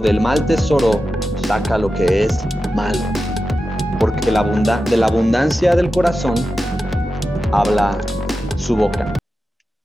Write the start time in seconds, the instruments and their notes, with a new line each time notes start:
Already playing: wobble bass F#1, ambient pad A3 F#4 B4, soft synth lead F#5
0.07 kick
0.15 wobble bass F#1, high conga
0.36 closed hi-hat, low conga
0.49 high conga, low conga
0.58 soft synth lead C#5, kick
0.71 low conga
0.79 snare, closed hi-hat
0.92 cross-stick, closed hi-hat, high conga
1.01 wobble bass F#1
1.14 cross-stick
1.22 open hi-hat
1.44 snare
1.56 high conga
1.65 kick, cross-stick, closed hi-hat
1.86 wobble bass F#1, soft synth lead F5, high conga
2.08 kick, cross-stick, closed hi-hat, low conga
2.21 high conga, low conga
2.29 wobble bass F#1, ambient pad G#4, soft synth lead F#5, kick
2.43 low conga
2.51 closed hi-hat
2.64 cross-stick, closed hi-hat, high conga
2.72 soft synth lead G#5
2.86 cross-stick
2.94 open hi-hat, high conga
3.15 soft synth lead F#5, snare
3.28 high conga
3.37 cross-stick, closed hi-hat
3.50 kick
3.58 wobble bass F#1, soft synth lead G#5, high conga
3.79 closed hi-hat, low conga
3.93 high conga, low conga
4.01 soft synth lead F#5, kick
4.14 low conga
4.22 snare, closed hi-hat
4.35 cross-stick, closed hi-hat, high conga
4.44 wobble bass C#2
4.57 cross-stick
4.65 soft synth lead D5, open hi-hat
4.86 soft synth lead C#5, snare
4.99 high conga
5.08 kick, cross-stick, closed hi-hat
5.29 high conga
5.50 kick, cross-stick, closed hi-hat, low conga
5.63 high conga, low conga
5.72 wobble bass F#1, ambient pad B4, kick
5.85 low conga
5.93 closed hi-hat
6.06 cross-stick, closed hi-hat, high conga
6.16 soft synth lead F5
6.28 cross-stick
6.36 open hi-hat, high conga
6.58 soft synth lead F#5, snare
6.71 high conga
6.79 cross-stick, closed hi-hat
6.93 kick
7.00 wobble bass F#1, high conga
7.22 soft synth lead D5, closed hi-hat, low conga
7.35 high conga, low conga
7.44 soft synth lead C#5, kick
7.56 low conga
7.65 snare, closed hi-hat
7.78 cross-stick, closed hi-hat, high conga
7.86 wobble bass F#1
8.00 cross-stick
8.08 open hi-hat
8.29 snare
8.43 high conga
8.51 kick, cross-stick, closed hi-hat
8.72 wobble bass F#1, soft synth lead F5, high conga
8.93 kick, cross-stick, closed hi-hat, low conga
9.06 high conga, low conga
9.15 wobble bass F#1, soft synth lead F#5, kick